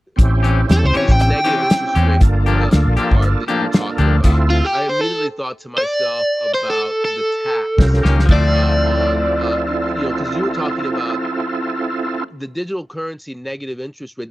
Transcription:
0.16 A1 C4 C#4 E4 G4, kick, closed hi-hat
0.43 E3 C4 C#4 G4, closed hi-hat
0.67 E2 C4 C#4 E4 G4, snare, closed hi-hat
0.72 A4
0.84 C#2 C5
0.94 E3 C4 C#4 G4 C#5, closed hi-hat
1.09 A1 G5, kick
1.20 G5, closed hi-hat
1.44 E3 C4 C#4 E4 G4, closed hi-hat
1.70 snare, closed hi-hat
1.95 E2 E3 C4 C#4 G4, closed hi-hat
2.20 G1 A#3 D4 F4 A4, kick, closed hi-hat
2.46 F3 A#3 D4 G4, closed hi-hat
2.71 D2 A#3 D4 F4 A4, snare, closed hi-hat
2.86 A#1
2.97 F3 A#3 D4 G4, muted fingered electric bass stroke, closed hi-hat
3.11 G1, kick
3.22 closed hi-hat
3.46 F3 A#3 D4 F4 G4 A4, closed hi-hat
3.73 snare, closed hi-hat
3.98 D2 F3 A#3 D4 G4, closed hi-hat
4.23 D2 C4 E4 F4 A4, kick, closed hi-hat, crash
4.50 F4
4.65 G4
4.89 C5
5.01 A4
5.78 D5
6.54 C5
6.70 A4
7.05 A4
7.77 C2 C#4 F4 G4 A#4, kick, snare
7.94 snare
8.03 C#2 D#3 A#3 C#4 G4, snare
8.19 snare
8.26 D2 F3 C4 E4 F4 A4, kick, crash
8.30 A3 D5
8.35 C4

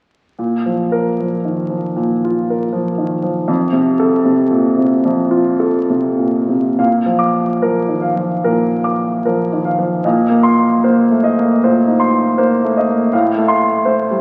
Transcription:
0.39 A#2
0.66 F3
0.92 A#4
1.20 F3
1.45 D#3
1.70 F3
1.96 A#2
2.24 F4
2.50 A#4
2.73 F3
2.98 D#3
3.23 F3
3.48 F2
3.72 C3
4.00 A4
4.25 C3
4.51 A#2
4.77 C3
5.05 F2
5.31 F4
5.60 A4
5.90 C3
6.18 A#2
6.49 C3
6.79 A#2 F5
7.06 F3
7.19 D6
7.62 F3 A#4
7.89 D#3
8.02 F5
8.15 F3
8.44 A#2 A#4
8.84 D6
9.25 F3 A#4
9.53 D#3
9.65 F5
9.79 F3
10.05 A#2 D#5
10.30 A#3
10.43 C6
10.84 A#3 C5
11.11 A3
11.24 D#5
11.38 A#3
11.64 A#2 C5
11.87 D#4
12.00 C6
12.38 A#3 C5
12.64 A3
12.77 D#5
12.88 A#3
13.13 A2 F5
13.37 A3
13.48 C6
13.85 A3 C5
14.11 G3

